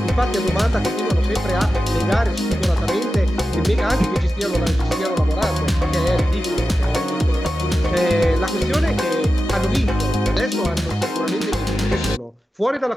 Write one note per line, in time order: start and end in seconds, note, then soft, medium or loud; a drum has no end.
0.00 4.14 F#3 medium
0.00 0.31 G#3 medium
0.00 0.31 C4 medium
0.00 0.32 D#4 medium
0.00 0.32 F#4 medium
0.00 0.45 F#4 medium
0.00 0.45 G#4 medium
0.00 0.32 A#4 medium
0.00 0.46 C5 medium
0.00 4.15 D#5 medium
0.08 0.20 G#1 medium
0.08 kick loud
0.08 closed hi-hat soft
0.08 cowbell medium
0.22 closed hi-hat soft
0.34 0.82 G#3 medium
0.34 0.82 C4 medium
0.34 0.82 D#4 medium
0.34 0.82 F#4 medium
0.34 0.82 A#4 medium
0.34 open hi-hat loud
0.48 0.68 D#2 medium
0.48 closed hi-hat soft
0.48 cowbell medium
0.59 muted clean electric guitar stroke soft
0.59 kick loud
0.59 snare loud
0.59 closed hi-hat soft
0.73 0.83 G#2 medium
0.73 muted clean electric guitar stroke medium
0.73 closed hi-hat soft
0.84 2.34 G#3 medium
0.84 2.34 C4 medium
0.84 2.35 D#4 medium
0.84 1.04 F#4 loud
0.84 2.35 F#4 medium
0.84 1.05 G#4 medium
0.84 2.35 C5 medium
0.84 1.05 C5 loud
0.84 open hi-hat loud
0.84 cowbell medium
0.99 closed hi-hat soft
1.10 kick loud
1.10 closed hi-hat soft
1.24 muted clean electric guitar stroke soft
1.24 closed hi-hat soft
1.35 1.97 G#1 medium
1.35 1.55 F#4 loud
1.35 1.56 G#4 loud
1.35 1.56 C5 loud
1.35 open hi-hat loud
1.35 cowbell medium
1.49 closed hi-hat soft
1.61 kick loud
1.61 snare loud
1.61 closed hi-hat soft
1.74 2.19 F#4 medium
1.74 2.19 G#4 medium
1.74 2.20 C5 medium
1.74 closed hi-hat soft
1.74 cowbell medium
1.86 open hi-hat loud
2.00 2.10 G#2 loud
2.00 closed hi-hat soft
2.12 2.23 G#1 loud
2.12 kick loud
2.12 closed hi-hat soft
2.12 cowbell medium
2.26 closed hi-hat soft
2.37 2.53 G#3 medium
2.37 2.53 C4 medium
2.37 2.53 D#4 medium
2.37 2.53 F#4 medium
2.37 2.53 A#4 medium
2.37 open hi-hat loud
2.51 2.72 D#2 medium
2.51 closed hi-hat soft
2.51 cowbell medium
2.62 muted clean electric guitar stroke soft
2.62 kick loud
2.62 snare loud
2.62 closed hi-hat soft
2.76 2.87 G#2 medium
2.76 muted clean electric guitar stroke medium
2.76 closed hi-hat soft
2.87 3.49 G#3 medium
2.87 3.49 C4 medium
2.87 3.50 D#4 medium
2.87 3.08 F#4 loud
2.87 3.50 F#4 medium
2.87 3.08 G#4 loud
2.87 3.50 A#4 medium
2.87 3.08 C5 loud
2.87 open hi-hat loud
2.87 cowbell loud
3.02 closed hi-hat soft
3.14 kick loud
3.14 closed hi-hat soft
3.27 muted clean electric guitar stroke soft
3.27 closed hi-hat soft
3.38 3.51 C2 medium
3.38 3.58 F#4 loud
3.38 3.59 G#4 loud
3.38 3.59 C5 loud
3.38 open hi-hat loud
3.38 cowbell medium
3.52 3.63 D#2 loud
3.52 3.63 G#3 medium
3.52 3.63 C4 medium
3.52 3.63 D#4 medium
3.52 3.63 F#4 medium
3.52 3.63 A#4 loud
3.52 closed hi-hat soft
3.65 4.14 G#3 medium
3.65 4.14 C4 medium
3.65 4.14 D#4 medium
3.65 4.14 F#4 medium
3.65 4.15 A#4 medium
3.65 kick loud
3.65 snare loud
3.65 closed hi-hat soft
3.78 4.15 F#4 medium
3.78 4.16 G#4 medium
3.78 4.16 C5 medium
3.78 closed hi-hat soft
3.78 cowbell medium
3.90 4.01 G#1 medium
3.90 open hi-hat loud
4.04 closed hi-hat soft
4.16 4.27 D#2 medium
4.16 12.17 F#3 medium
4.16 12.17 D#5 medium
4.16 kick loud
4.16 closed hi-hat soft
4.16 cowbell medium
4.29 closed hi-hat soft
4.41 4.89 F#3 medium
4.41 4.89 C#4 medium
4.41 4.89 D#4 medium
4.41 4.89 F4 medium
4.41 4.89 A#4 medium
4.41 open hi-hat loud
4.54 4.75 A#1 medium
4.54 closed hi-hat soft
4.54 cowbell medium
4.66 muted clean electric guitar stroke soft
4.66 kick loud
4.66 snare loud
4.66 closed hi-hat soft
4.79 4.90 A#1 medium
4.79 muted clean electric guitar stroke medium
4.79 closed hi-hat soft
4.91 6.41 F#3 medium
4.91 6.41 C#4 medium
4.91 5.11 D#4 loud
4.91 6.42 D#4 medium
4.91 5.11 F#4 medium
4.91 5.12 C#5 loud
4.91 6.42 F5 medium
4.91 6.42 C6 medium
4.91 open hi-hat loud
4.91 cowbell medium
5.05 closed hi-hat soft
5.17 kick loud
5.17 closed hi-hat soft
5.30 muted clean electric guitar stroke soft
5.30 closed hi-hat soft
5.42 6.03 D#2 loud
5.42 5.62 D#4 loud
5.42 5.62 F#4 loud
5.42 5.63 C#5 loud
5.42 open hi-hat loud
5.42 cowbell medium
5.56 closed hi-hat soft
5.68 kick loud
5.68 snare loud
5.68 closed hi-hat soft
5.81 6.25 D#4 medium
5.81 6.26 F#4 medium
5.81 6.26 C#5 medium
5.81 closed hi-hat soft
5.81 cowbell medium
5.93 open hi-hat loud
6.07 6.17 A#1 loud
6.07 closed hi-hat soft
6.19 kick loud
6.19 closed hi-hat soft
6.19 cowbell medium
6.33 closed hi-hat soft
6.44 6.60 F#3 medium
6.44 6.60 C#4 medium
6.44 6.60 D#4 medium
6.44 6.60 F4 medium
6.44 6.60 A#4 medium
6.44 open hi-hat loud
6.58 6.79 A#1 medium
6.58 closed hi-hat soft
6.58 cowbell medium
6.69 muted clean electric guitar stroke soft
6.69 kick loud
6.69 snare loud
6.69 closed hi-hat soft
6.83 6.93 A#1 medium
6.83 muted clean electric guitar stroke medium
6.83 closed hi-hat soft
6.94 7.56 F#3 medium
6.94 7.56 C#4 medium
6.94 7.14 D#4 loud
6.94 7.56 D#4 medium
6.94 7.15 F#4 loud
6.94 7.57 A#4 medium
6.94 7.15 C#5 loud
6.94 7.57 F5 medium
6.94 open hi-hat loud
6.94 cowbell medium
7.08 closed hi-hat soft
7.20 kick loud
7.20 closed hi-hat soft
7.33 muted clean electric guitar stroke soft
7.33 closed hi-hat soft
7.45 7.93 D#2 loud
7.45 7.65 D#4 loud
7.45 7.65 F#4 loud
7.45 7.66 C#5 loud
7.45 open hi-hat medium
7.45 cowbell medium
7.59 7.69 F#3 medium
7.59 7.70 C#4 medium
7.59 7.70 D#4 medium
7.59 7.70 F4 medium
7.59 7.70 A#4 loud
7.59 closed hi-hat soft
7.70 8.44 G#3 medium
7.70 8.45 C4 medium
7.70 8.45 D#4 medium
7.70 8.45 F#4 medium
7.70 8.45 A#4 medium
7.70 kick loud
7.70 snare loud
7.70 closed hi-hat medium
7.84 7.95 D#4 medium
7.84 7.94 F#4 medium
7.84 7.97 C#5 medium
7.84 closed hi-hat soft
7.84 cowbell medium
7.96 8.58 F#4 medium
7.96 8.59 G#4 medium
7.96 8.59 C5 medium
7.96 muted fingered electric bass stroke soft
7.96 open hi-hat loud
8.10 8.20 G#2 loud
8.10 closed hi-hat soft
8.22 8.34 G#1 medium
8.22 kick loud
8.22 closed hi-hat medium
8.22 cowbell medium
8.36 closed hi-hat soft
8.47 8.96 G#3 medium
8.47 8.96 C4 medium
8.47 8.96 D#4 medium
8.47 8.96 F#4 medium
8.47 8.96 A#4 medium
8.47 open hi-hat loud
8.61 8.82 D#2 medium
8.61 closed hi-hat soft
8.61 cowbell medium
8.72 muted clean electric guitar stroke soft
8.72 kick loud
8.72 snare loud
8.72 closed hi-hat soft
8.86 8.96 G#2 medium
8.86 muted clean electric guitar stroke medium
8.86 closed hi-hat soft
8.98 10.48 G#3 medium
8.98 10.48 C4 medium
8.98 10.48 D#4 medium
8.98 9.18 F#4 loud
8.98 10.49 F#4 medium
8.98 9.18 G#4 loud
8.98 9.19 C5 loud
8.98 10.49 C5 medium
8.98 open hi-hat medium
8.98 cowbell medium
9.12 closed hi-hat medium
9.24 kick loud
9.24 closed hi-hat soft
9.37 muted clean electric guitar stroke soft
9.37 closed hi-hat soft
9.49 10.10 G#1 loud
9.49 9.69 F#4 loud
9.49 9.69 G#4 loud
9.49 9.70 C5 loud
9.49 open hi-hat medium
9.49 cowbell medium
9.64 closed hi-hat medium
9.75 kick loud
9.75 snare loud
9.75 closed hi-hat soft
9.88 10.32 F#4 medium
9.88 10.33 G#4 medium
9.88 10.33 C5 medium
9.88 closed hi-hat soft
9.88 cowbell medium
10.00 open hi-hat medium
10.14 10.24 G#2 medium
10.14 closed hi-hat medium
10.26 10.37 G#1 medium
10.26 closed hi-hat medium
10.26 cowbell medium
10.40 closed hi-hat soft
10.51 10.67 G#3 medium
10.51 10.67 C4 medium
10.51 10.67 D#4 medium
10.51 10.67 F#4 medium
10.51 10.67 A#4 loud
10.51 open hi-hat loud
10.65 10.86 D#2 medium
10.65 closed hi-hat soft
10.65 cowbell medium
10.76 muted clean electric guitar stroke soft
10.76 snare loud
10.76 closed hi-hat medium
10.89 11.00 G#2 medium
10.89 muted clean electric guitar stroke medium
10.89 closed hi-hat soft
11.01 11.63 G#3 medium
11.01 11.63 C4 medium
11.01 11.63 D#4 medium
11.01 11.21 F#4 loud
11.01 11.63 F#4 medium
11.01 11.22 G#4 medium
11.01 11.64 A#4 medium
11.01 11.22 C5 loud
11.01 open hi-hat loud
11.01 cowbell medium
11.16 closed hi-hat medium
11.28 snare medium
11.28 closed hi-hat soft
11.28 reverse cymbal medium
11.41 muted clean electric guitar stroke soft
11.41 snare medium
11.41 closed hi-hat soft
11.52 11.92 G#1 loud
11.52 11.72 F#4 loud
11.52 11.73 G#4 loud
11.52 11.73 C5 loud
11.52 open hi-hat loud
11.52 cowbell medium
11.66 11.76 G#3 medium
11.66 11.76 C4 medium
11.66 11.77 D#4 medium
11.66 11.77 F#4 medium
11.66 11.77 A#4 loud
11.66 snare medium
11.66 closed hi-hat soft
11.78 12.17 G#3 medium
11.78 12.17 C4 medium
11.78 12.17 D#4 medium
11.78 12.17 F#4 medium
11.78 12.17 A#4 medium
11.78 snare medium
11.78 closed hi-hat medium
11.91 12.02 D#2 loud
11.91 12.17 F#4 medium
11.91 12.17 G#4 medium
11.91 12.17 C5 medium
11.91 closed hi-hat soft
11.91 cowbell medium
12.04 12.15 G#1 medium
12.04 snare loud
12.04 open hi-hat loud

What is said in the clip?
Infatti a domanda continuano sempre a negare spudoratamente nemme- anche che ci stiano, che ci stiano lavorando, che è ridicolo, che è ridicolo. Eh, la questione è che hanno vinto, adesso hanno sicuramente vinto perché sono fuori dalla